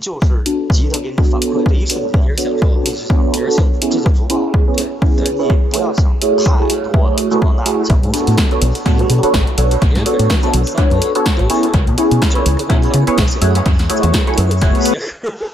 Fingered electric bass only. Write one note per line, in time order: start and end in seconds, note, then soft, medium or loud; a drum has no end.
7.90 8.04 B1 medium
8.03 8.10 A2 medium
8.27 8.34 A2 medium
8.62 8.71 B1 medium
8.86 9.03 A2 medium
9.09 9.19 B2 medium
9.23 muted fingered electric bass stroke soft
9.34 9.43 A1 medium
9.58 9.75 B1 medium
9.82 9.97 B1 medium
9.95 10.02 A2 medium
10.19 10.26 A2 medium
10.54 10.63 B1 medium
10.91 10.98 F#2 medium
11.39 11.46 A1 medium
11.74 11.89 C#2 medium
11.87 11.94 B2 medium
12.11 12.18 B2 medium
12.46 12.55 C#2 medium
12.70 12.87 B2 medium
12.94 13.03 C#3 medium
13.07 muted fingered electric bass stroke soft
13.18 13.27 B1 medium
13.42 13.59 F#2 medium
13.66 13.79 F#2 medium
13.79 13.86 E2 medium
14.03 14.10 E2 medium
14.38 14.63 F#2 medium
14.62 14.71 F#1 medium